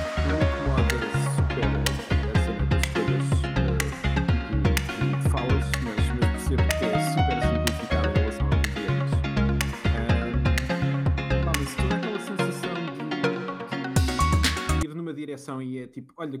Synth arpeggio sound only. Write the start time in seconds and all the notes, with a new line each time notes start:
0.05 A#3
0.17 F#3
0.29 F#4
0.41 G#4
0.54 F4
0.66 C#4
0.78 A#3
1.02 G#4
1.14 F4
1.26 C#4
1.38 A#3
1.50 G#3
1.63 G#4
1.75 F4
1.87 C#4
1.99 A#3
2.11 G#3
2.23 G#4
2.35 G#4
2.47 F4
2.59 C#4
2.71 C4
2.96 G#4
3.08 F4
3.20 C#4
3.32 C4
3.44 G#3
3.56 G#4
3.68 F4
3.80 C#4
3.92 C4
4.04 G#3
4.16 G#4
4.28 F#4
4.41 F4
4.53 C#4
4.65 A#3
4.89 F#4
5.01 F4
5.13 C#4
5.25 A#3
5.37 F#3
5.49 F#4
5.62 F4
5.74 C#4
5.86 A#3
5.98 F#3
6.10 F#4
6.22 F#4
6.34 D#4
6.46 C#4
6.59 A#3
6.83 F#4
6.95 D#4
7.07 C#4
7.19 A#3
7.31 F#3
7.43 F#4
7.55 D#4
7.67 C#4
7.79 A#3
7.92 F#3
8.04 F#4
8.16 G#4
8.28 F4
8.40 C#4
8.52 A#3
8.76 G#4
8.88 F4
9.00 C#4
9.13 A#3
9.25 G#3
9.37 G#4
9.49 F4
9.61 C#4
9.73 A#3
9.85 G#3
9.97 G#4
10.09 G#4
10.22 F4
10.34 C#4
10.46 C4
10.70 G#4
10.82 F4
10.94 C#4
11.06 C4
11.18 G#3
11.30 G#4
11.43 F4
11.55 C#4
11.67 C4
11.79 G#3
11.91 G#4
12.03 F#4
12.15 F4
12.27 C#4
12.39 A#3
12.63 F#4
12.75 F4
12.88 C#4
13.00 A#3
13.12 F#3
13.24 F#4
13.36 F4
13.48 C#4
13.60 A#3
13.72 F#3
13.84 F#4
13.96 F#4
14.08 D#4
14.21 C#4
14.33 A#3
14.57 F#4
14.69 D#4